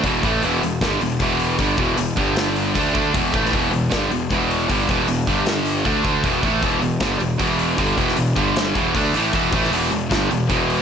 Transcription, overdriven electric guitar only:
X:1
M:4/4
L:1/8
Q:1/4=155
K:Em
V:1 name="Overdriven electric guitar" clef=bass
[E,,B,,E,] [A,,E,A,] [E,,B,,E,] [E,,B,,] [G,,D,G,] [E,,B,,] [E,,B,,E,]2 | [G,,D,G,] [E,,B,,E,] [E,,B,,] [G,,D,G,]3 [D,A,D] [D,A,D] | [E,,B,,E,] [A,,E,A,] [E,,B,,E,] [E,,B,,] [G,,D,G,] [E,,B,,] [E,,B,,E,]2 | [G,,D,G,] [E,,B,,E,] [E,,B,,] [G,,D,G,]3 [D,A,D] [D,A,D] |
[E,,B,,E,] [A,,E,A,] [E,,B,,E,] [E,,B,,] [G,,D,G,] [E,,B,,] [E,,B,,E,]2 | [G,,D,G,] [E,,B,,E,] [E,,B,,] [G,,D,G,]2 [E,,B,,E,] [D,A,D] [A,,E,A,] | [E,,B,,E,] [A,,E,A,] [E,,B,,E,] [E,,B,,] [G,,D,G,] [E,,B,,] [E,,B,,E,]2 |]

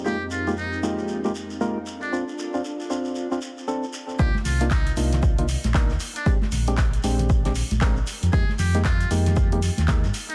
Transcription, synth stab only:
X:1
M:4/4
L:1/16
Q:"Swing 16ths" 1/4=116
K:Fdor
V:1 name="Synth stab"
[A,B,EFG] z2 [A,B,EFG] z2 [A,B,EFG]3 [A,B,EFG] z2 [A,B,EFB] z3 | [CDF] z2 [CDF] z2 [CDF]3 [CDF] z2 [CD=A] z3 | [B,DEF] z2 [B,DEF] z2 [B,DEF]3 [B,DEF] z2 [B,DEB] z3 | [A,CDG] z2 [A,CDG] z2 [A,CDG]3 [A,CDG] z2 [A,CDB] z3 |
[A,B,EG] z2 [A,B,EG] z2 [A,B,EG]3 [A,B,EG] z2 [A,B,EB] z3 |]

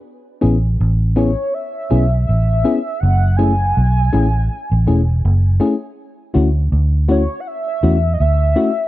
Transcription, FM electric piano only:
X:1
M:4/4
L:1/8
Q:"Swing 16ths" 1/4=81
K:A
V:1 name="FM electric piano"
z [B,CEG] z [B,CEG] z [B,CEG] z [B,CEG] | z [A,CEG] z [A,CEG] z [A,CEG] z [A,CEG] | z [A,CEF] z [A,CEF] z [A,CEF] z [A,CEF] |]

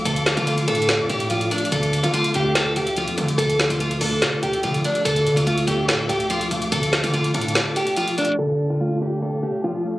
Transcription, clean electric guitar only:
X:1
M:4/4
L:1/8
Q:1/4=144
K:Dm
V:1 name="Clean electric guitar"
[D,F,A,d]2 A, D d2 F, A, | D,2 A, D d2 F, A, | D,2 A, D d2 F, A, | D,2 A, D d2 F, A, |
D,2 A, D d2 F, A, | D,2 A, D d2 F, A, |]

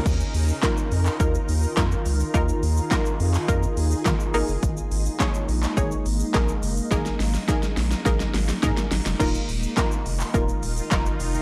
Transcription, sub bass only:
X:1
M:4/4
L:1/16
Q:1/4=105
K:Abdor
V:1 name="Sub bass" clef=bass
E,,2 E,,2 z2 F,,2 E,,2 E,,2 F,,2 D,,2 | E,,2 E,,2 z2 F,,2 F,,2 E,,2 E, z A,,, G,,, | A,,,2 A,,,2 z2 B,,,2 A,,,2 A,,,2 B,,,2 G,,,2 | A,,,2 A,,,2 z2 B,,,2 B,,,2 A,,,2 A,, z A,,, F,,, |
E,,,2 E,,,2 z2 F,,,2 E,,,2 E,,,2 F,,,2 F,,,2 |]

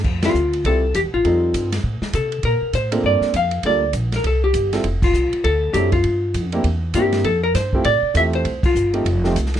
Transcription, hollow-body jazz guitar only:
X:1
M:4/4
L:1/8
Q:"Swing" 1/4=200
K:F
V:1 name="Hollow-body jazz guitar"
z F3 A2 G F- | F3 z3 A2 | B2 c2 d2 f2 | d2 z B A G2 z |
z F3 A2 G F- | F3 z3 G2 | A B c2 d2 e c- | c F6 z |]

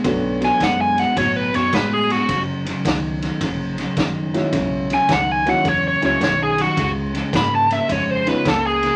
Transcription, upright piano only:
X:1
M:4/4
L:1/8
Q:"Swing" 1/4=107
K:F#mix
V:1 name="Upright piano"
[=A,B,C=DF]3 z4 z | z6 z [G,A,CEF]- | [G,A,CEF]2 z [G,A,CEF] z [G,A,CEF] z2 | z4 z [G,B,CD^E] z2 |]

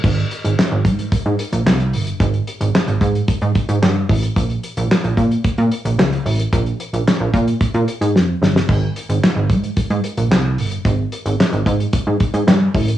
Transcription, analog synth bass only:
X:1
M:4/4
L:1/16
Q:1/4=111
K:Ab
V:1 name="Analog synth bass" clef=bass
A,,,2 z A,,, z A,,, A,,2 A,, A,, z B,,, C,,2 G,,,2 | A,,,2 z A,,, z A,,, A,,2 A,, A,, z A,, G,,2 =A,,,2 | B,,,2 z B,,, z B,,, B,,2 B,, B,, z B,,, D,,2 =A,,,2 | B,,,2 z B,,, z B,,, B,,2 B,, B,, z A,, F,,2 G,,,2 |
A,,,2 z A,,, z A,,, A,,2 A,, A,, z B,,, C,,2 G,,,2 | A,,,2 z A,,, z A,,, A,,2 A,, A,, z A,, G,,2 =A,,,2 |]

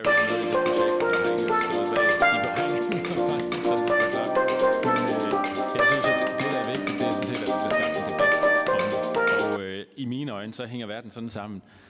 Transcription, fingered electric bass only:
X:1
M:4/4
L:1/8
Q:"Swing 16ths" 1/4=125
K:Bb
V:1 name="Fingered electric bass" clef=bass
B,,,4 F,,4 | B,,,4 F,,4 | C,,4 G,,4 | C,,4 G,,4 |
E,,4 B,,,4 |]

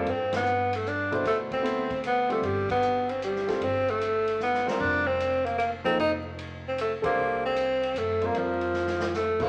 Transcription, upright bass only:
X:1
M:3/4
L:1/8
Q:"Swing" 1/4=152
K:Gmix
V:1 name="Upright bass" clef=bass
G,,6 | D,,6 | G,,,4- G,,, z | G,,,4- G,,, z |
F,,,6 | F,,,4- F,,, z | C,,4 ^F,,2 | F,,6 |]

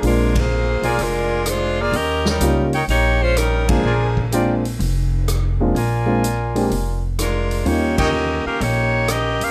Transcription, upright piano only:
X:1
M:4/4
L:1/8
Q:"Swing" 1/4=126
K:Bbmix
V:1 name="Upright piano"
[A,B,CDF] z6 z | z2 [G,B,_DEF] z4 [A,B,C=DF] | z2 [A,B,CDF] z4 [A,B,CDF] | z [A,B,CDF] z [A,B,CDG] z4 |
[G,B,_DEF]4- [G,B,DEF] z3 |]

